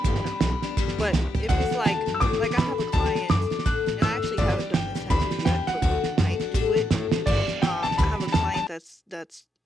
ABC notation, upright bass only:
X:1
M:4/4
L:1/8
Q:"Swing" 1/4=166
K:G
V:1 name="Upright bass" clef=bass
G,,, z B,,, z D,, D,, C,, z | D,, z D,, F,, A,, z B,, z | D,, z F,, z A,, A,, A,, z | G,,, z G,,, B,,, D,, z E,, z |
D,, z F,, z A,, A,, A,, z | G,,, z G,,, B,,, D,, z E,, z |]